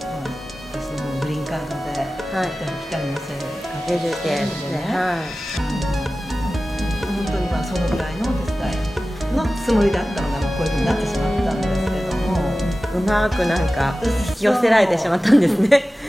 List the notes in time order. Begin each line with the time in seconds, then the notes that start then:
Already playing: B2 G#3 F#4 F#5, riser
0.01 G#1 C#4, closed hi-hat
0.25 B3 D#5, cross-stick, closed hi-hat
0.49 G#1, closed hi-hat
0.74 D#4 C#5, closed hi-hat
0.86 G#1
0.98 G#1 B3, closed hi-hat
1.22 cross-stick, closed hi-hat
1.34 closed hi-hat
1.46 G#1 D#4 B4, closed hi-hat
1.70 E3 A#3 E4 F#5, closed hi-hat
1.95 F#1 D#4, closed hi-hat
2.18 C#4 E5, cross-stick, closed hi-hat
2.43 F#1, closed hi-hat
2.67 E4 D#5, closed hi-hat
2.91 C#4, closed hi-hat
3.16 cross-stick, closed hi-hat
3.28 closed hi-hat
3.39 D#4 C#5, closed hi-hat
3.64 E4 F#5, closed hi-hat
3.88 D#4, closed hi-hat
4.12 C#4 E5, cross-stick, closed hi-hat
4.37 closed hi-hat
4.61 reverse cymbal
5.57 F#3 B3 G#4 A#5, kick
5.70 closed hi-hat, mid tom
5.82 G#1 C#4, closed hi-hat
5.94 G#5, closed hi-hat
6.06 kick, cross-stick, closed hi-hat, mid tom
6.30 G#1 B3 A#5, closed hi-hat
6.43 mid tom
6.54 D#4 G#5, kick, closed hi-hat
6.66 G#1
6.78 G#1, closed hi-hat, mid tom
6.91 closed hi-hat
7.03 F#4, kick, cross-stick, closed hi-hat
7.15 mid tom
7.27 G#1 D#4 F#5, closed hi-hat
7.51 B3, kick, mid tom
7.64 closed hi-hat
7.75 G#1 C#4 D#5, closed hi-hat
7.88 closed hi-hat, mid tom
8.00 kick, cross-stick, closed hi-hat
8.24 G#1 B3 C#5, closed hi-hat, mid tom
8.48 D#4 D#5, kick, closed hi-hat
8.60 G#1, mid tom
8.72 G#1, closed hi-hat
8.85 closed hi-hat
8.96 F#4, kick, cross-stick, closed hi-hat, mid tom
9.20 G#1 D#4, closed hi-hat
9.33 mid tom
9.45 E3 A#3 F#4 A#5, kick
9.57 closed hi-hat
9.69 F#1 C#4, closed hi-hat, mid tom
9.81 G#5, closed hi-hat
9.93 kick, cross-stick, closed hi-hat
10.06 mid tom
10.17 F#1 B3 A#5, closed hi-hat
10.41 C#4 G#5, kick, closed hi-hat, mid tom
10.54 F#1
10.66 F#1, closed hi-hat
10.78 closed hi-hat, mid tom
10.90 E4, kick, cross-stick, closed hi-hat
11.14 F#1 C#4 F#5, closed hi-hat, mid tom
11.38 A#3, kick
11.51 closed hi-hat, mid tom
11.63 F#1 C#4 E5, closed hi-hat
11.75 closed hi-hat
11.87 kick, cross-stick, closed hi-hat, mid tom
12.11 F#1 B3 D#5, closed hi-hat
12.23 mid tom
12.35 C#4 E5, kick, closed hi-hat
12.47 F#1
12.59 F#1, closed hi-hat, mid tom
12.72 closed hi-hat
12.83 E4, kick, cross-stick, closed hi-hat
12.96 mid tom
13.07 F#1 C#4, closed hi-hat
13.32 C#3 B3 D#4 G#5, kick
13.44 closed hi-hat, mid tom
13.56 B1 C#4, closed hi-hat
13.68 F#5, closed hi-hat
13.80 kick, cross-stick, closed hi-hat, mid tom
14.04 B1 B3 E5, closed hi-hat
14.17 mid tom
14.28 D#4 D#5, kick, closed hi-hat